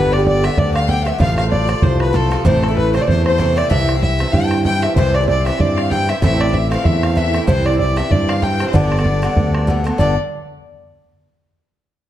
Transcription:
Already playing: G1 G2 D3 B3 G4 B4
0.12 D5, bodhran
0.19 D3 B3 G4
0.26 D5, bodhran
0.44 G2 D3 B3 G4 E5, bodhran
0.57 D2 D5, bodhran
0.74 F5, bodhran
0.87 G2 D3 B3 G4 G5, bodhran
1.03 G2 D3 B3 E5 F5, bodhran
1.07 G4 E5
1.18 A1 C3 F3 A3 F4 F5, bodhran
1.38 F5, bodhran
1.44 F3 A3 F4
1.51 D5, bodhran
1.68 C3 F3 A3 F4 D5, bodhran
1.82 C2 C5, bodhran
1.99 B4, bodhran
2.13 C3 F3 A3 F4 A4, bodhran
2.31 C3 F3 A3 F4, bodhran
2.45 A1 C3 E3 A3 E4 C5, bodhran
2.62 A4, bodhran
2.68 E3 A3 E4
2.76 B4, bodhran
2.94 C3 E3 A3 E4 C5, bodhran
3.01 D5
3.07 E2 C5, bodhran
3.25 C5, bodhran
3.38 C3 E3 A3 E4, bodhran
3.56 C3 E3 A3 E4 D5, bodhran
3.70 C2 G2 E3 C4 E4 E5, bodhran
3.89 bodhran
3.95 E3 C4 E4 F5
4.02 E5, bodhran
4.19 G2 E3 C4 E4, bodhran
4.33 G2 G5, bodhran
4.45 A5
4.51 G5, bodhran
4.64 G2 E3 C4 E4 G5, bodhran
4.82 G2 E3 C4 E4 E5, bodhran
4.95 C2 G2 E3 C4 E4 C5, bodhran
5.14 D5, bodhran
5.21 E3 C4 E4
5.28 D5, bodhran
5.41 G2 F5
5.45 E3 C4 E4 E5, bodhran
5.58 G2 D5, bodhran
5.77 F5, bodhran
5.90 G2 E3 C4 E4 G5, bodhran
6.08 G2 E3 C4 E4 E5, bodhran
6.22 A1 A2 E3 C4 E4 E5, bodhran
6.35 C5
6.40 D5, bodhran
6.47 E3 C4 E4
6.53 E5, bodhran
6.71 A2 E3 C4 E4 F5, bodhran
6.84 E2 E5, bodhran
7.02 F5, bodhran
7.15 A2 E3 C4 E4 E5, bodhran
7.33 A2 E3 C4 E4, bodhran
7.47 C2 G2 E3 C4 E4 C5, bodhran
7.65 D5, bodhran
7.72 E3 C4 E4
7.79 D5, bodhran
7.96 G2 E3 C4 E4 E5, bodhran
8.11 G2 D5, bodhran
8.28 F5, bodhran
8.42 G2 E3 C4 E4 G5, bodhran
8.60 G2 E3 C4 E4, bodhran
8.66 C5
8.73 G1 G2 D3 B3 D4 D5, bodhran
8.92 bodhran
8.97 D3 B3 D4, bodhran
9.05 bodhran
9.22 G2 D3 B3 D4, bodhran
9.36 D2, bodhran
9.55 bodhran
9.67 G2 D3 B3 D4, bodhran
9.84 G2 D3 B3 D4, bodhran
9.98 G1 G2 D3 B3 D4 D5, bodhran

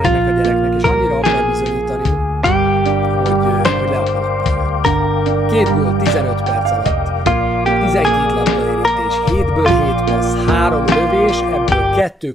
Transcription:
Already playing: A#3
0.04 A#1 F3 F4, kick, closed hi-hat
0.45 A#3, closed hi-hat
0.84 A#3 A#4, kick, closed hi-hat
1.24 A#3 G#4, snare, closed hi-hat
1.66 closed hi-hat
2.05 D2, kick, closed hi-hat
2.43 G1 G3 G4 A#4 F5 G5 D6, kick, closed hi-hat
2.85 D4, closed hi-hat
3.26 G3, closed hi-hat
3.65 D4 C5, snare, closed hi-hat
4.07 closed hi-hat
4.45 D2, kick, closed hi-hat
4.85 G1 D3 A#4, kick, closed hi-hat
5.26 D4, closed hi-hat
5.66 G3, closed hi-hat
6.06 D5, snare, closed hi-hat
6.46 G5, closed hi-hat
6.65 F5
6.86 F1 D#5, kick, closed hi-hat
7.25 A#1 A#3 F4 A#4 D5, kick, closed hi-hat
7.66 A#3 G4, closed hi-hat
8.05 A#3 G#4, closed hi-hat
8.46 A#3, snare, closed hi-hat
8.85 A#4, closed hi-hat
9.27 F1, kick, closed hi-hat
9.66 A#1 F3 F4 G5, kick, closed hi-hat
10.07 A#3, closed hi-hat
10.48 A#3, kick, closed hi-hat
10.88 A#3, snare, closed hi-hat
10.92 F4
11.29 closed hi-hat
11.68 G1, kick, closed hi-hat
11.72 G4

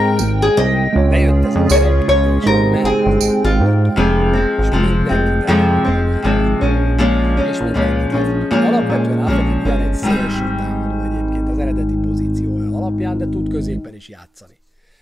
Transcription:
Already playing: G#2 G#3 C4 D#4 G4 A#4 C5 G5
0.19 G#1, tambourine
0.42 G#4
0.57 C2 D#5
0.93 C#2 C#3 G#3 C#4 F4 G#4
0.97 C#5
1.55 F2
1.70 C#2 C#5, tambourine
2.08 C#2 C#5
2.44 G#1 G#3 C4 D#4 G4 A#4 G5
2.49 C5
2.83 G1 G#4
3.06 G1
3.21 G#1, tambourine
3.44 G#1 F4
3.59 G#2
3.96 F1 F2 C3 F3 G#3 C4
4.33 F3 G#3 C4
4.58 G#1
4.72 F1 C3 F3 G#3 C4
5.09 F1 F3 G#3 C4
5.47 F2 C3 F3 G#3 C4
5.84 F1 F3 G#3 C4
6.22 G#1 C3 F3 G#3 C4
6.61 A#1 F3 G#3 C#4
6.99 A#2 F3 G#3 C#4
7.37 F3 G#3 C#4
7.61 A#1
7.74 C#2 A#2 F3 G#3 C#4
8.12 A#1 F3 G#3 C#4
8.51 A#2 F3 G#3 C#4
8.89 A#2 G#3 C#4
8.93 F3
9.27 A#1 A#2 F3 G#3 C#4
9.65 G1 F3 G#3 C#4
10.02 G#1 G#2 D#3
10.07 G3 C4 D#4

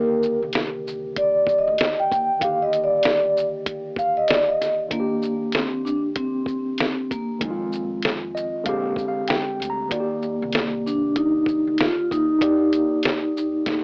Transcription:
Already playing: D#2 D3 D#3 A#3 G4 A#4
0.23 shaker
0.42 C2
0.53 snare, closed hi-hat
0.87 shaker
1.16 D5, kick, closed hi-hat
1.47 kick, shaker
1.58 D#5
1.67 D2
1.78 snare, closed hi-hat
2.00 G5
2.11 D#2, kick, closed hi-hat, shaker
2.39 D3 D#3 A#3 F5, kick, closed hi-hat
2.44 G4
2.62 D#5
2.73 closed hi-hat, shaker
2.84 D5
3.03 snare, closed hi-hat
3.37 shaker
3.66 kick, closed hi-hat
3.96 F5, kick, shaker
4.17 D#5
4.28 D5, snare, closed hi-hat
4.48 D#5
4.62 snare, closed hi-hat, shaker
4.89 D#3 A#3 D4, kick, closed hi-hat
4.94 F4
5.00 G4
5.22 shaker
5.52 C4, snare, closed hi-hat
5.85 D4, shaker
6.16 C4, kick, closed hi-hat
6.46 kick, shaker
6.78 snare, closed hi-hat
7.11 A#3, kick, closed hi-hat, shaker
7.39 F2 D#3 G#3 C4, kick, closed hi-hat
7.44 D#4
7.50 F4
7.72 shaker
8.02 snare, closed hi-hat
8.35 D#5, shaker
8.64 A#1 D3 G#3 C4 F5, kick, closed hi-hat
8.69 G4
8.96 kick, shaker
9.08 F5
9.28 G5, snare, closed hi-hat
9.60 D2, closed hi-hat, shaker
9.70 A#5
9.89 D#2 D#3 A#3 D5, kick, closed hi-hat
9.93 F#4
10.00 G4
10.22 shaker
10.42 C2
10.53 snare, closed hi-hat
10.86 D4, shaker
11.16 D#4, kick, closed hi-hat
11.46 kick, shaker
11.67 D2
11.78 F4, snare, closed hi-hat
12.11 D#2 D#4, kick, closed hi-hat, shaker
12.39 D#2 A#3 D#4 D5, kick, closed hi-hat
12.44 G4
12.73 closed hi-hat, shaker
13.03 snare, closed hi-hat
13.37 shaker
13.66 A#1, kick, snare, closed hi-hat

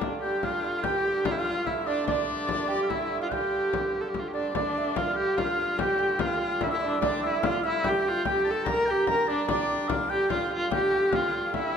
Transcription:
Already playing: G2 D3 D4 D5 G5 A#5
0.01 F5, frame drum
0.22 G4 G5
0.43 F4 F5, frame drum
0.64 F5
0.83 G4 G5, frame drum
1.05 G5
1.25 F4 F5, frame drum
1.31 E4
1.37 F4 F5
1.45 F5
1.52 F5
1.66 E4 E5, frame drum
1.87 D4 D5
2.07 D4 D5, frame drum
2.49 frame drum
2.68 G4 G5
2.83 F5
2.88 E4 E5, frame drum
3.21 F4 F5
3.31 G4 G5, frame drum
3.73 frame drum
3.94 frame drum
4.01 A4
4.09 G4
4.14 frame drum
4.19 F4
4.28 G4
4.34 D4 D5
4.54 G2 D3 D4 D5, frame drum
4.78 E5
4.96 F4 F5, frame drum
5.16 G4 G5
5.37 F4 F5, frame drum
5.79 G4 G5, frame drum
5.98 G5
6.19 F4 F5, frame drum
6.40 F5
6.61 E4 E5, frame drum
6.67 D4
6.71 E4 E5
6.81 D4 D5
7.01 D4 D5, frame drum
7.23 E4 E5
7.43 F4 F5, frame drum
7.63 E4 E5
7.84 G5, frame drum
7.89 G4
8.08 F4
8.25 G5, frame drum
8.30 G4
8.44 A5
8.50 A4
8.65 A#5, frame drum
8.70 A#4
8.86 G5
8.90 G4
9.07 A#4 A#5, frame drum
9.27 D4 D5
9.47 G2 D3 D4 D5, frame drum
9.89 F5, frame drum
10.09 G4 G5
10.30 F4 F5, frame drum
10.51 F4 F5
10.70 G4 G5, frame drum
10.91 G5
11.12 F4 F5, frame drum
11.53 E4 E5, frame drum

